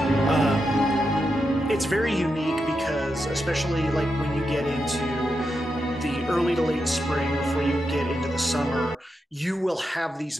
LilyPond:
<<
  \new Staff \with { instrumentName = "Violin section" } { \time 6/8 \key cis \minor \tempo 4. = 54 gis''2~ gis''8 r8 | cis'''8 gis''8 cis'''8 gis''8 cis'''8 gis''8 | dis'''8 b''8 dis'''8 b''8 dis'''8 b''8 | e'''8 b''8 e'''8 b''8 e'''8 b''8 | }
  \new Staff \with { instrumentName = "Violin section" } { \time 6/8 \key cis \minor gis'2~ gis'8 r8 | <gis' e''>8 cis''8 <gis' e''>8 cis''8 <gis' e''>8 cis''8 | <dis'' fis''>8 <dis'' fis''>8 <dis'' fis''>8 <dis'' fis''>8 <dis'' fis''>8 <dis'' fis''>8 | <b' gis''>8 <e'' b''>8 <b' gis''>8 <e'' b''>8 <b' gis''>8 <e'' b''>8 | }
  \new Staff \with { instrumentName = "Cello section" } { \time 6/8 \key cis \minor bis2~ bis16 r8. | e'4 fis'16 a'16 gis'4 a'8 | gis'4 fis'8 fis'8. e'16 fis'8 | gis'4 a'8 b'16 cis''16 b'16 gis'16 a'8 | }
  \new Staff \with { instrumentName = "Viola section" } { \time 6/8 \key cis \minor << { cis'4. cis'8 bis8 dis'8 | r4. e'4. | b2. | cis'4. b4. | } \\ { bis,16 dis16 gis16 dis16 bis,16 dis16 r4. | r2. | r2. | r2. | } >> }
  \new Staff \with { instrumentName = "Double bass section" } { \clef bass \time 6/8 \key cis \minor gis,,4. dis,4. | cis,2. | dis,2. | e,2. | }
>>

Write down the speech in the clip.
Um, it's very unique because especially like when you get into the early to late spring before you get into the summer, you will have these